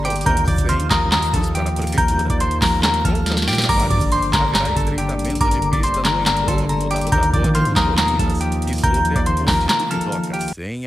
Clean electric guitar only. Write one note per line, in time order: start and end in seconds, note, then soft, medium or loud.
0.05 0.25 G4 medium
0.05 0.24 G5 medium
0.26 0.46 A#4 medium
0.26 0.46 A#5 loud
0.48 0.68 D5 medium
0.48 0.67 D6 medium
0.69 0.89 C5 medium
0.69 0.89 C6 medium
0.91 1.11 A#4 medium
0.91 1.10 A#5 medium
1.12 1.32 A#4 medium
1.12 1.32 A#5 medium
1.33 1.53 A4 medium
1.33 1.53 A5 medium
1.55 1.96 G4 medium
1.55 1.95 G5 medium
1.98 2.28 A#4 medium
1.98 2.28 A#5 loud
2.30 2.40 D5 medium
2.30 2.40 D6 medium
2.41 2.61 C5 medium
2.41 2.60 C6 medium
2.62 2.82 A#4 medium
2.62 2.81 A#5 medium
2.84 3.03 A#4 medium
2.84 3.03 A#5 medium
3.05 3.46 A4 medium
3.05 3.45 A5 medium
3.48 3.68 G4 medium
3.48 3.67 G5 medium
3.69 3.89 A#4 medium
3.69 3.89 A#5 loud
3.90 4.10 D5 medium
3.90 4.10 D6 medium
4.12 4.32 C5 medium
4.12 4.32 C6 medium
4.33 4.53 A#4 medium
4.33 4.53 A#5 loud
4.55 4.75 A#4 medium
4.55 4.74 A#5 medium
4.76 4.96 A4 medium
4.76 4.96 A5 medium
4.98 5.39 G4 medium
4.98 5.38 G5 medium
5.41 5.71 A#4 medium
5.41 5.71 A#5 loud
5.73 5.83 D5 medium
5.73 5.83 D6 medium
5.84 6.03 C5 medium
5.84 6.03 C6 medium
6.05 6.25 A#4 medium
6.05 6.25 A#5 medium
6.27 6.47 A#4 medium
6.27 6.46 A#5 medium
6.48 6.89 A4 medium
6.48 6.88 A5 medium
6.91 7.11 G4 medium
6.91 7.10 G5 medium
7.12 7.32 A#4 medium
7.12 7.32 A#5 loud
7.33 7.53 D5 medium
7.33 7.53 D6 medium
7.55 7.75 C5 medium
7.55 7.74 C6 medium
7.76 7.96 A#4 medium
7.76 7.96 A#5 medium
7.98 8.18 A#4 medium
7.98 8.17 A#5 medium
8.19 8.39 A4 medium
8.19 8.39 A5 medium
8.41 8.81 G4 medium
8.41 8.81 G5 medium
8.83 9.14 A#4 medium
8.83 9.14 A#5 loud
9.16 9.26 D5 medium
9.16 9.25 D6 medium
9.26 9.46 C5 medium
9.26 9.46 C6 medium
9.48 9.68 A#4 medium
9.48 9.67 A#5 medium
9.69 9.89 A#4 medium
9.69 9.89 A#5 medium
9.91 10.31 A4 medium
9.91 10.31 A5 medium
10.33 10.53 G4 medium
10.33 10.53 G5 medium